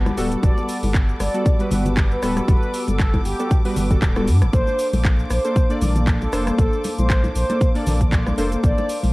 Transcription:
Already playing: sub bass G1, synth keys G3 B3 F#4 B4, analog synth pad F#5 A5 B5 D6, violin section D6
0.06 cross-stick, high conga, cabasa
0.17 sub bass D1, synth keys G3 B3 F#4 A4, open hi-hat, cabasa
0.31 closed hi-hat, muted conga, cabasa
0.42 sub bass G1, synth keys G3 B3 F#4 A4, soft synth lead D5, analog synth pad E6, kick, closed hi-hat, cabasa
0.57 muted conga, cabasa
0.69 open hi-hat, cabasa
0.83 sub bass G1, open hi-hat, high conga, cabasa
0.94 kick, clap, closed hi-hat, muted conga, cabasa
1.09 cabasa
1.20 sub bass G1, soft synth lead D5, cross-stick, open hi-hat, muted conga, cabasa
1.34 synth keys G3 B3 F#4 A4, closed hi-hat, cabasa
1.46 kick, closed hi-hat, cabasa
1.59 synth keys G3 B3 F#4 B4, closed hi-hat, muted conga, cabasa
1.71 sub bass G1, open hi-hat, high conga, low conga, cabasa
1.85 closed hi-hat, muted conga, low conga, cabasa
1.97 kick, clap, closed hi-hat, cabasa
2.11 soft synth lead B4, cabasa
2.22 sub bass D1, synth keys G3 B3 F#4 A4, cross-stick, open hi-hat, muted conga, cabasa
2.36 cross-stick, closed hi-hat, high conga, cabasa
2.48 sub bass G1, synth keys G3 B3 F#4 A4, soft synth lead B4, kick, closed hi-hat, muted conga, cabasa
2.63 cabasa
2.74 open hi-hat, cabasa
2.88 sub bass G1, soft synth lead A4, closed hi-hat, muted conga, high conga, cabasa
3.00 kick, clap, closed hi-hat, cabasa
3.14 kick, muted conga, high conga, cabasa
3.25 sub bass G1, soft synth lead G4, open hi-hat, cabasa
3.39 synth keys G3 B3 F#4 A4, closed hi-hat, cabasa
3.50 kick, closed hi-hat, muted conga, cabasa
3.65 synth keys G3 B3 F#4 B4, open hi-hat, cabasa
3.76 sub bass G1, open hi-hat, muted conga, low conga, cabasa
3.90 synth keys G3 B3 F#4 A4, kick, closed hi-hat, low conga, cabasa
4.02 sub bass D1, kick, clap, closed hi-hat, cabasa
4.16 synth keys G3 B3 F#4 A4, cross-stick, muted conga, high conga, cabasa
4.28 sub bass G2, open hi-hat, cabasa
4.42 sub bass G1, cross-stick, closed hi-hat, muted conga, cabasa
4.53 sub bass A#1, synth keys A#3 D4 A4 C5, soft synth lead C5, analog synth pad F5 A5 C6 D6, kick, closed hi-hat, cabasa
4.67 muted conga, cabasa
4.79 open hi-hat, cabasa
4.93 sub bass A#1, open hi-hat, muted conga, high conga, cabasa
5.05 kick, clap, closed hi-hat, cabasa
5.19 cabasa
5.30 sub bass A#1, soft synth lead C5, cross-stick, open hi-hat, muted conga, cabasa
5.44 synth keys A#3 D4 A4 C5, closed hi-hat, cabasa
5.56 kick, closed hi-hat, muted conga, cabasa
5.69 synth keys A#3 D4 A4 D5, closed hi-hat, cabasa
5.82 sub bass A#1, open hi-hat, high conga, low conga, cabasa
5.95 closed hi-hat, muted conga, low conga, cabasa
6.07 kick, clap, closed hi-hat, cabasa
6.21 soft synth lead A4, muted conga, cabasa
6.33 sub bass F1, synth keys A#3 D4 A4 C5, cross-stick, open hi-hat, cabasa
6.47 cross-stick, closed hi-hat, high conga, cabasa
6.58 sub bass A#1, synth keys A#3 D4 A4 C5, soft synth lead A4, kick, closed hi-hat, muted conga, cabasa
6.73 cabasa
6.84 open hi-hat, muted conga, cabasa
6.98 sub bass A#1, soft synth lead C5, closed hi-hat, high conga, cabasa
7.10 kick, clap, closed hi-hat, cabasa
7.24 muted conga, high conga, cabasa
7.35 sub bass A#1, soft synth lead C5, open hi-hat, cabasa
7.49 synth keys A#3 D4 A4 C5, closed hi-hat, muted conga, cabasa
7.61 kick, closed hi-hat, cabasa
7.75 synth keys A#3 D4 A4 D5, open hi-hat, cabasa
7.87 sub bass A#1, open hi-hat, muted conga, low conga, cabasa
8.01 kick, closed hi-hat, low conga, cabasa
8.12 kick, clap, closed hi-hat, muted conga, cabasa
8.26 cross-stick, high conga, cabasa
8.38 sub bass F1, synth keys A#3 D4 A4 C5, open hi-hat, cabasa
8.52 closed hi-hat, muted conga, cabasa
8.63 sub bass A#1, synth keys A#3 D4 A4 C5, soft synth lead D5, kick, closed hi-hat, cabasa
8.78 muted conga, cabasa
8.89 open hi-hat, cabasa
9.03 sub bass A#1, open hi-hat, high conga, cabasa

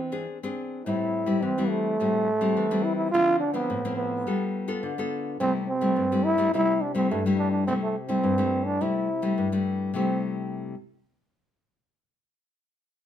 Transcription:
Already playing: nylon-string guitar E3, trombone C4
0.12 nylon-string guitar C4 D4 G#4
0.43 nylon-string guitar C4 D4 G#4
0.86 nylon-string guitar A2 G3 C4 E4, trombone E4
1.26 nylon-string guitar G3 C4 E4
1.42 nylon-string guitar E3, trombone C4
1.58 nylon-string guitar G3 C4 E4
1.69 trombone A3
2.00 nylon-string guitar A2 G3 C4 E4
2.41 nylon-string guitar G3 C4 E4
2.57 nylon-string guitar E3
2.71 nylon-string guitar G3 C4 E4
2.83 trombone E4
2.96 trombone E4
3.11 nylon-string guitar D3 F3 C4 E4, trombone F4
3.40 trombone D4
3.53 nylon-string guitar F3 C4 E4, trombone B3
3.70 nylon-string guitar A2
3.85 nylon-string guitar F3 C4 E4
3.96 trombone B3
4.27 nylon-string guitar G3 B3 F4 A4
4.68 nylon-string guitar B3 F4 A4
4.83 nylon-string guitar D3
4.98 nylon-string guitar B3 F4 A4
5.40 nylon-string guitar C3 G3 A3 E4, trombone C4
5.68 trombone C4
5.81 nylon-string guitar G3 A3 E4
5.96 nylon-string guitar G2
6.12 nylon-string guitar G3 A3 E4
6.24 trombone E4
6.38 nylon-string guitar G3 A3 E4
6.54 nylon-string guitar C3 G3 A3 E4, trombone E4
6.81 trombone D4
6.94 nylon-string guitar G3 A3 E4, trombone C4
7.11 nylon-string guitar G2, trombone A3
7.26 nylon-string guitar G3 A3 E4
7.38 trombone D4
7.51 trombone D4
7.67 nylon-string guitar C3 G3 A3 E4, trombone C4
7.83 trombone A3
8.08 nylon-string guitar G3 A3 E4, trombone C4
8.23 nylon-string guitar G2
8.38 nylon-string guitar G3 A3 E4
8.66 trombone D4
8.81 nylon-string guitar C3 G3 A3 E4, trombone E4
9.22 nylon-string guitar G3 A3 E4
9.38 nylon-string guitar G2
9.52 nylon-string guitar G3 A3 E4
9.94 nylon-string guitar C3 G3 A3 E4, trombone C4

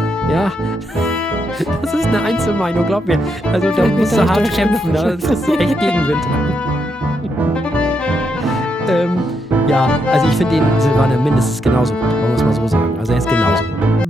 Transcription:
Already playing: bandoneon A4
0.22 double bass E1, grand piano E1 E2 E3 A3 C4 A4
0.58 double bass A1, grand piano A1 A2 E3 A3 C4 A4
0.93 double bass E2, grand piano E2 E3 G#3 B3 G#4, bandoneon G#3 B3 E4 E5, violin E4
1.30 double bass B1, grand piano B1 B2 E3 G#3 B3 G#4, bandoneon G#3 B3 E4
1.48 violin C4, bandoneon C5
1.66 grand piano E2 E3 G#3 B3 G#4, double bass E2, bandoneon G#3 B3 E4 D5, violin D4
1.83 violin E4, bandoneon E5
2.01 double bass A1, grand piano A1 A2 E3 A3 C4 A4, bandoneon A3 C4 E4
2.37 double bass E1, grand piano E1 E2 E3 A3 C4 A4, bandoneon A3 C4 E4
2.73 double bass A1, grand piano A1 A2 E3 A3 C4 A4, bandoneon A3 C4 E4
3.08 double bass D2, grand piano D2 D3 F3 A3 D4 A4, bandoneon A3 D4 F4
3.26 violin F4, bandoneon F5
3.43 double bass A1, grand piano A1 A2 F3 A3 D4 A4, bandoneon A3 D4 F4 E5, violin E4
3.60 violin D4, bandoneon D5
3.79 double bass D2, grand piano D2 D3 F3 A3 D4 A4, bandoneon A3 D4 F4
3.97 double bass D2
4.03 grand piano C#2
4.07 grand piano D2
4.11 grand piano D#2, double bass E2, violin E4, bandoneon E5
4.15 grand piano E2 E3 G#3 B3 G#4, bandoneon G#3 B3 E4
4.31 violin G#4, bandoneon G#5
4.50 grand piano B1 B2 E3 G#3 B3 G#4, double bass B1, bandoneon G#3 B3 E4
4.87 grand piano E2 E3 G#3 B3 G#4, double bass E2, bandoneon G#3 B3 E4
5.22 grand piano D2 D3 F3 A3 F4, double bass D2, bandoneon A3 D4 F4
5.42 violin C4, bandoneon C5
5.50 violin D4, bandoneon D5
5.58 grand piano A1 A2 D3 F3 A3 F4, double bass A1, bandoneon A3 D4 F4
5.77 violin F4, bandoneon F5
5.93 grand piano D2 D3 F3 A3 F4, double bass D2, bandoneon A3 D4 F4
6.12 double bass C2, violin B3, bandoneon B4
6.17 grand piano B1
6.22 grand piano C2 C#2
6.30 grand piano D2 D3 F3 B3 F4, double bass D2, bandoneon B3 D4 F4
6.65 grand piano D2 D3 F3 B3 F4, double bass D2, bandoneon B3 D4 F4
7.01 grand piano D2 D3 F3 B3 F4, double bass D2, bandoneon B3 D4 F4
7.19 double bass D2
7.23 grand piano C#2
7.28 grand piano D2 D#2
7.36 double bass E2, grand piano E2 D3 E3 G#3 B3 E4, bandoneon G#3 D4 E4
7.55 violin C4, bandoneon C5
7.64 violin D4, bandoneon D5
7.72 double bass B1, grand piano B1 B2 D3 G#3 B3 E4, bandoneon G#3 D4 E4 D5, violin D4
7.99 violin C4, bandoneon C5
8.07 double bass E2, grand piano E2 D3 E3 G#3 B3 E4, bandoneon G#3 D4 E4
8.31 grand piano F#1
8.35 grand piano G1, violin B3, bandoneon B4
8.40 grand piano G#1 A1 A2 C3 A3 B3 E4
8.44 violin A3, bandoneon B3 C4 A4
8.79 grand piano E1 E2 C3 A3 B3 E4, bandoneon B3 C4 A4
9.15 grand piano A1 A2 C3 A3 B3 E4, bandoneon B3 C4 A4
9.50 grand piano A1 A2 C3 E3 A3 E4, double bass A1, bandoneon C4 E4 A4
9.69 bandoneon C4, violin C5
9.86 grand piano E1 E2 C3 E3 A3 E4, double bass E1, bandoneon C4 D4 E4 A4, violin D5
10.04 bandoneon C4, violin C5
10.23 double bass A1, grand piano A1 A2 C3 E3 A3 E4, bandoneon B3 C4 E4 A4, violin B4
10.41 double bass G1, bandoneon A3, violin A4
10.47 grand piano F#1
10.51 grand piano G1
10.56 grand piano G#1 F3, double bass A1, bandoneon C4 F4 A4
10.60 grand piano A1 A2 C3 A3 F4
10.94 grand piano A1 A2 C3 F3 A3 F4, double bass A1, bandoneon C4 F4 A4
11.30 grand piano A1 A2 C3 F3 A3 F4, double bass A1, bandoneon C4 F4 A4
11.65 double bass D2, grand piano D2 D3 F3 A3 F4, bandoneon D4 F4 A4
11.83 bandoneon A3, violin A4
12.01 double bass A1, grand piano A1 A2 D3 F3 A3 F4, bandoneon D4 F4 A4
12.36 double bass D2, grand piano D2 D3 F3 A3 F4, bandoneon D4 F4 A4
12.71 double bass E2, grand piano E2 E3 G#3 B3 G#4, bandoneon B3 E4 G#4
13.07 double bass B1, grand piano B1 B2 E3 G#3 B3 G#4, bandoneon B3 E4 G#4
13.25 bandoneon E4, violin E5
13.43 double bass E2, grand piano E2 E3 G#3 B3 G#4, bandoneon B3 E4 G#4
13.61 double bass G1
13.68 grand piano F#1
13.73 grand piano G1
13.78 grand piano G#1 A2 E3 C4, double bass A1, bandoneon C4 E4 A4
13.82 grand piano A1 A3 A4
13.99 bandoneon C4, violin C5

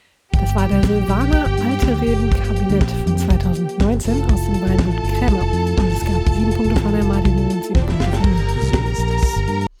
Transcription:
0.33 fingered electric bass G1, french horn section F3 A#3 G4, string section G4 G5, kick, closed hi-hat
0.47 closed hi-hat
0.58 closed hi-hat
0.71 fingered electric bass C2, closed hi-hat
0.83 fingered electric bass A#1, kick, snare
0.96 closed hi-hat
1.08 fingered electric bass A#1, closed hi-hat
1.21 closed hi-hat
1.33 kick, closed hi-hat
1.45 fingered electric bass G1, closed hi-hat
1.58 fingered electric bass G2, closed hi-hat
1.71 closed hi-hat
1.82 fingered electric bass D2, kick, snare
1.94 closed hi-hat
2.07 fingered electric bass F#1, open hi-hat
2.20 closed hi-hat
2.32 fingered electric bass G1, kick, closed hi-hat
2.45 closed hi-hat
2.56 closed hi-hat
2.69 fingered electric bass D2, closed hi-hat
2.81 fingered electric bass A#1, kick, snare
2.94 closed hi-hat
3.06 fingered electric bass F2, closed hi-hat
3.19 snare, closed hi-hat
3.30 fingered electric bass F1, kick, closed hi-hat
3.43 closed hi-hat
3.55 closed hi-hat
3.69 closed hi-hat
3.80 fingered electric bass G1, kick, snare
3.92 closed hi-hat
4.04 fingered electric bass F1, french horn section A3 E4 F4, string section A4 A5, open hi-hat
4.18 closed hi-hat
4.29 kick, closed hi-hat
4.43 closed hi-hat
4.54 closed hi-hat
4.67 fingered electric bass F1, closed hi-hat
4.79 fingered electric bass A1, kick, snare
4.91 closed hi-hat
5.03 fingered electric bass G1, closed hi-hat
5.17 closed hi-hat
5.28 kick, closed hi-hat
5.41 fingered electric bass F1, closed hi-hat
5.53 fingered electric bass F2, closed hi-hat
5.67 closed hi-hat
5.78 fingered electric bass G1, kick, snare
5.90 closed hi-hat
6.02 fingered electric bass E1, open hi-hat
6.15 closed hi-hat
6.26 fingered electric bass F1, kick, closed hi-hat
6.40 closed hi-hat
6.51 closed hi-hat
6.64 fingered electric bass E1, closed hi-hat
6.76 fingered electric bass A1, kick, snare
6.88 closed hi-hat
7.01 fingered electric bass F1, closed hi-hat
7.13 closed hi-hat
7.25 fingered electric bass C2, kick, closed hi-hat
7.38 closed hi-hat
7.50 closed hi-hat
7.64 closed hi-hat
7.75 fingered electric bass E1, string section C4 C5, kick, snare
7.83 string section D4 D5
7.89 string section E4 E5, snare
7.99 fingered electric bass F#1, string section F4 F5, snare
8.07 string section G4 G5
8.13 string section A4 A5, snare
8.24 fingered electric bass G1, french horn section F3 A#3 G4, string section A#4 A#5, kick, crash
8.37 closed hi-hat
8.49 closed hi-hat
8.61 fingered electric bass C2, closed hi-hat
8.73 fingered electric bass A#1, kick, snare
8.86 closed hi-hat
8.98 fingered electric bass A#1, closed hi-hat
9.11 closed hi-hat
9.23 kick, closed hi-hat
9.35 fingered electric bass G1, closed hi-hat
9.48 fingered electric bass G2, closed hi-hat
9.61 closed hi-hat

